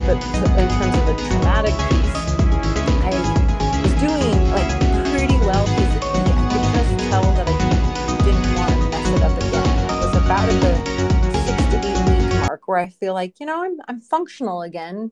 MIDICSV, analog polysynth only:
0, 0, Header, 1, 2, 480
1, 0, Start_track
1, 0, Key_signature, 5, "minor"
1, 0, Tempo, 483871
1, 1412, Time_signature, 4, 2, 24, 8
1, 12379, End_track
2, 0, Start_track
2, 0, Title_t, "Analog polysynth"
2, 0, Program_c, 0, 90
2, 97, Note_on_c, 0, 59, 77
2, 97, Note_on_c, 0, 68, 72
2, 97, Note_on_c, 0, 78, 90
2, 163, Note_off_c, 0, 59, 0
2, 163, Note_off_c, 0, 68, 0
2, 163, Note_off_c, 0, 78, 0
2, 451, Note_on_c, 0, 59, 93
2, 451, Note_on_c, 0, 68, 84
2, 451, Note_on_c, 0, 78, 103
2, 786, Note_off_c, 0, 59, 0
2, 786, Note_off_c, 0, 68, 0
2, 786, Note_off_c, 0, 78, 0
2, 816, Note_on_c, 0, 68, 89
2, 817, Note_on_c, 0, 59, 99
2, 817, Note_on_c, 0, 78, 110
2, 922, Note_off_c, 0, 59, 0
2, 922, Note_off_c, 0, 68, 0
2, 922, Note_off_c, 0, 78, 0
2, 1171, Note_on_c, 0, 59, 92
2, 1171, Note_on_c, 0, 68, 86
2, 1171, Note_on_c, 0, 82, 103
2, 1243, Note_off_c, 0, 59, 0
2, 1243, Note_off_c, 0, 68, 0
2, 1243, Note_off_c, 0, 82, 0
2, 1411, Note_on_c, 0, 61, 87
2, 1411, Note_on_c, 0, 68, 80
2, 1411, Note_on_c, 0, 76, 98
2, 1483, Note_off_c, 0, 61, 0
2, 1483, Note_off_c, 0, 68, 0
2, 1483, Note_off_c, 0, 76, 0
2, 1776, Note_on_c, 0, 61, 89
2, 1776, Note_on_c, 0, 68, 84
2, 1776, Note_on_c, 0, 76, 97
2, 1986, Note_off_c, 0, 61, 0
2, 1986, Note_off_c, 0, 68, 0
2, 1986, Note_off_c, 0, 76, 0
2, 2016, Note_on_c, 0, 61, 82
2, 2016, Note_on_c, 0, 68, 74
2, 2016, Note_on_c, 0, 76, 87
2, 2082, Note_off_c, 0, 68, 0
2, 2082, Note_off_c, 0, 76, 0
2, 2083, Note_off_c, 0, 61, 0
2, 2371, Note_on_c, 0, 61, 92
2, 2371, Note_on_c, 0, 64, 100
2, 2371, Note_on_c, 0, 68, 83
2, 2706, Note_off_c, 0, 61, 0
2, 2706, Note_off_c, 0, 64, 0
2, 2706, Note_off_c, 0, 68, 0
2, 2736, Note_on_c, 0, 76, 111
2, 2737, Note_on_c, 0, 61, 97
2, 2737, Note_on_c, 0, 68, 91
2, 2842, Note_off_c, 0, 61, 0
2, 2842, Note_off_c, 0, 68, 0
2, 2842, Note_off_c, 0, 76, 0
2, 3092, Note_on_c, 0, 61, 96
2, 3092, Note_on_c, 0, 68, 86
2, 3092, Note_on_c, 0, 80, 101
2, 3163, Note_off_c, 0, 61, 0
2, 3163, Note_off_c, 0, 68, 0
2, 3163, Note_off_c, 0, 80, 0
2, 3331, Note_on_c, 0, 61, 88
2, 3331, Note_on_c, 0, 68, 79
2, 3331, Note_on_c, 0, 76, 95
2, 3403, Note_off_c, 0, 61, 0
2, 3403, Note_off_c, 0, 68, 0
2, 3403, Note_off_c, 0, 76, 0
2, 3696, Note_on_c, 0, 61, 92
2, 3696, Note_on_c, 0, 68, 86
2, 3696, Note_on_c, 0, 76, 99
2, 3906, Note_off_c, 0, 61, 0
2, 3906, Note_off_c, 0, 68, 0
2, 3906, Note_off_c, 0, 76, 0
2, 3936, Note_on_c, 0, 61, 79
2, 3936, Note_on_c, 0, 68, 74
2, 3936, Note_on_c, 0, 76, 90
2, 4002, Note_off_c, 0, 61, 0
2, 4002, Note_off_c, 0, 68, 0
2, 4002, Note_off_c, 0, 76, 0
2, 4291, Note_on_c, 0, 61, 94
2, 4291, Note_on_c, 0, 68, 87
2, 4291, Note_on_c, 0, 76, 105
2, 4626, Note_off_c, 0, 61, 0
2, 4626, Note_off_c, 0, 68, 0
2, 4626, Note_off_c, 0, 76, 0
2, 4771, Note_on_c, 0, 61, 95
2, 4771, Note_on_c, 0, 68, 88
2, 4771, Note_on_c, 0, 76, 107
2, 4843, Note_off_c, 0, 61, 0
2, 4843, Note_off_c, 0, 68, 0
2, 4843, Note_off_c, 0, 76, 0
2, 5011, Note_on_c, 0, 61, 89
2, 5011, Note_on_c, 0, 68, 80
2, 5011, Note_on_c, 0, 76, 95
2, 5083, Note_off_c, 0, 61, 0
2, 5083, Note_off_c, 0, 68, 0
2, 5083, Note_off_c, 0, 76, 0
2, 5251, Note_on_c, 0, 59, 86
2, 5251, Note_on_c, 0, 68, 78
2, 5251, Note_on_c, 0, 78, 95
2, 5323, Note_off_c, 0, 59, 0
2, 5323, Note_off_c, 0, 68, 0
2, 5323, Note_off_c, 0, 78, 0
2, 5616, Note_on_c, 0, 59, 89
2, 5616, Note_on_c, 0, 68, 83
2, 5616, Note_on_c, 0, 78, 100
2, 5826, Note_off_c, 0, 59, 0
2, 5826, Note_off_c, 0, 68, 0
2, 5826, Note_off_c, 0, 78, 0
2, 5856, Note_on_c, 0, 59, 80
2, 5856, Note_on_c, 0, 68, 72
2, 5857, Note_on_c, 0, 78, 88
2, 5922, Note_off_c, 0, 59, 0
2, 5923, Note_off_c, 0, 68, 0
2, 5923, Note_off_c, 0, 78, 0
2, 6211, Note_on_c, 0, 59, 95
2, 6211, Note_on_c, 0, 68, 87
2, 6211, Note_on_c, 0, 78, 104
2, 6546, Note_off_c, 0, 59, 0
2, 6546, Note_off_c, 0, 68, 0
2, 6546, Note_off_c, 0, 78, 0
2, 6576, Note_on_c, 0, 59, 97
2, 6576, Note_on_c, 0, 68, 90
2, 6576, Note_on_c, 0, 78, 109
2, 6682, Note_off_c, 0, 59, 0
2, 6682, Note_off_c, 0, 68, 0
2, 6682, Note_off_c, 0, 78, 0
2, 6931, Note_on_c, 0, 59, 95
2, 6931, Note_on_c, 0, 68, 89
2, 6931, Note_on_c, 0, 82, 101
2, 7003, Note_off_c, 0, 59, 0
2, 7003, Note_off_c, 0, 68, 0
2, 7003, Note_off_c, 0, 82, 0
2, 7171, Note_on_c, 0, 59, 86
2, 7171, Note_on_c, 0, 68, 80
2, 7171, Note_on_c, 0, 78, 96
2, 7243, Note_off_c, 0, 59, 0
2, 7243, Note_off_c, 0, 68, 0
2, 7243, Note_off_c, 0, 78, 0
2, 7536, Note_on_c, 0, 59, 89
2, 7536, Note_on_c, 0, 68, 80
2, 7536, Note_on_c, 0, 78, 102
2, 7746, Note_off_c, 0, 59, 0
2, 7746, Note_off_c, 0, 68, 0
2, 7746, Note_off_c, 0, 78, 0
2, 7776, Note_on_c, 0, 59, 78
2, 7776, Note_on_c, 0, 68, 72
2, 7776, Note_on_c, 0, 78, 87
2, 7842, Note_off_c, 0, 59, 0
2, 7842, Note_off_c, 0, 68, 0
2, 7842, Note_off_c, 0, 78, 0
2, 8131, Note_on_c, 0, 59, 97
2, 8131, Note_on_c, 0, 68, 89
2, 8131, Note_on_c, 0, 78, 105
2, 8466, Note_off_c, 0, 59, 0
2, 8466, Note_off_c, 0, 68, 0
2, 8466, Note_off_c, 0, 78, 0
2, 8496, Note_on_c, 0, 59, 97
2, 8496, Note_on_c, 0, 68, 92
2, 8496, Note_on_c, 0, 78, 109
2, 8602, Note_off_c, 0, 59, 0
2, 8602, Note_off_c, 0, 68, 0
2, 8602, Note_off_c, 0, 78, 0
2, 8851, Note_on_c, 0, 59, 95
2, 8851, Note_on_c, 0, 68, 86
2, 8851, Note_on_c, 0, 82, 100
2, 8923, Note_off_c, 0, 59, 0
2, 8923, Note_off_c, 0, 68, 0
2, 8923, Note_off_c, 0, 82, 0
2, 9091, Note_on_c, 0, 61, 87
2, 9091, Note_on_c, 0, 70, 80
2, 9091, Note_on_c, 0, 78, 97
2, 9163, Note_off_c, 0, 61, 0
2, 9163, Note_off_c, 0, 70, 0
2, 9163, Note_off_c, 0, 78, 0
2, 9456, Note_on_c, 0, 61, 92
2, 9456, Note_on_c, 0, 70, 86
2, 9456, Note_on_c, 0, 78, 101
2, 9666, Note_off_c, 0, 61, 0
2, 9666, Note_off_c, 0, 70, 0
2, 9666, Note_off_c, 0, 78, 0
2, 9696, Note_on_c, 0, 61, 80
2, 9696, Note_on_c, 0, 70, 75
2, 9696, Note_on_c, 0, 78, 90
2, 9762, Note_off_c, 0, 61, 0
2, 9762, Note_off_c, 0, 70, 0
2, 9762, Note_off_c, 0, 78, 0
2, 10051, Note_on_c, 0, 61, 94
2, 10051, Note_on_c, 0, 70, 88
2, 10051, Note_on_c, 0, 78, 105
2, 10386, Note_off_c, 0, 61, 0
2, 10386, Note_off_c, 0, 70, 0
2, 10386, Note_off_c, 0, 78, 0
2, 10416, Note_on_c, 0, 61, 99
2, 10416, Note_on_c, 0, 70, 91
2, 10416, Note_on_c, 0, 78, 112
2, 10522, Note_off_c, 0, 61, 0
2, 10522, Note_off_c, 0, 70, 0
2, 10522, Note_off_c, 0, 78, 0
2, 10771, Note_on_c, 0, 61, 93
2, 10771, Note_on_c, 0, 70, 88
2, 10771, Note_on_c, 0, 82, 105
2, 10843, Note_off_c, 0, 61, 0
2, 10843, Note_off_c, 0, 70, 0
2, 10843, Note_off_c, 0, 82, 0
2, 11011, Note_on_c, 0, 61, 88
2, 11011, Note_on_c, 0, 70, 80
2, 11012, Note_on_c, 0, 78, 96
2, 11083, Note_off_c, 0, 61, 0
2, 11083, Note_off_c, 0, 70, 0
2, 11083, Note_off_c, 0, 78, 0
2, 11376, Note_on_c, 0, 70, 86
2, 11377, Note_on_c, 0, 61, 94
2, 11377, Note_on_c, 0, 78, 97
2, 11586, Note_off_c, 0, 61, 0
2, 11586, Note_off_c, 0, 70, 0
2, 11586, Note_off_c, 0, 78, 0
2, 11617, Note_on_c, 0, 61, 78
2, 11617, Note_on_c, 0, 70, 73
2, 11617, Note_on_c, 0, 78, 89
2, 11683, Note_off_c, 0, 61, 0
2, 11683, Note_off_c, 0, 70, 0
2, 11683, Note_off_c, 0, 78, 0
2, 11971, Note_on_c, 0, 61, 95
2, 11971, Note_on_c, 0, 70, 86
2, 11971, Note_on_c, 0, 78, 104
2, 12306, Note_off_c, 0, 61, 0
2, 12306, Note_off_c, 0, 70, 0
2, 12306, Note_off_c, 0, 78, 0
2, 12379, End_track
0, 0, End_of_file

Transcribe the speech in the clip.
But in terms of the traumatic piece, I was doing like pretty well physically. I could just tell that I didn't want to mess it up again. And I was about at the six to eight week mark where I feel like, you know, I'm, I'm functional again,